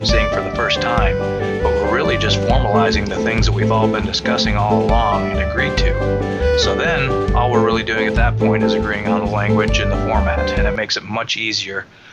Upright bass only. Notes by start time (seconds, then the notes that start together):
0.09 G1
0.54 D2
0.98 G1
1.61 D2
2.05 G1
2.49 A1
2.93 E2
3.37 A1
4.01 E2
4.45 A1
4.88 G1
5.34 D2
5.77 G1
6.40 D2
6.85 G1
7.29 A1
7.71 E2
8.16 A1
8.80 E2
9.25 A1
9.69 G1
10.14 D2
10.57 G1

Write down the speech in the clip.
seeing for the first time, but we're really just formalizing the things that we've all been discussing all along and agreed to. So then all we're really doing at that point is agreeing on the language and the format, and it makes it much easier